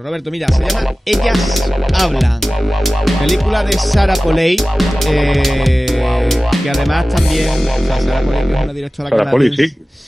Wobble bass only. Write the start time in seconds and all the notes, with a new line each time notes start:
0.48 F1
0.81 F1
1.13 F#1
1.46 F#1
2.11 F1
2.42 G#1
3.29 G#1
3.72 G#1
3.94 F#1
4.27 F#1
4.58 G#1
4.91 G#1
5.56 F#1
5.88 A#1
6.74 A#1
6.86 A#1
7.17 F1